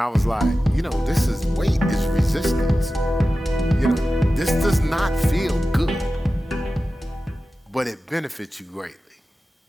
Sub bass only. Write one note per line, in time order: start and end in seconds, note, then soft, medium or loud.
0.41 0.52 E1 medium
0.54 0.75 E1 medium
0.91 1.13 E1 medium
1.42 1.64 E1 loud
1.93 2.15 E1 medium
2.44 2.55 E1 loud
2.58 2.79 E1 medium
2.95 3.17 E1 medium
3.46 3.67 E1 medium
3.97 4.18 E1 medium
4.47 4.59 E1 loud
4.61 4.82 E1 medium
4.98 5.20 E1 medium
5.49 5.71 E1 loud
6.00 6.22 E1 medium
6.51 6.62 E1 loud
6.64 6.86 E1 medium
7.02 7.23 E1 medium
7.52 7.74 E1 medium
8.03 8.25 D1 medium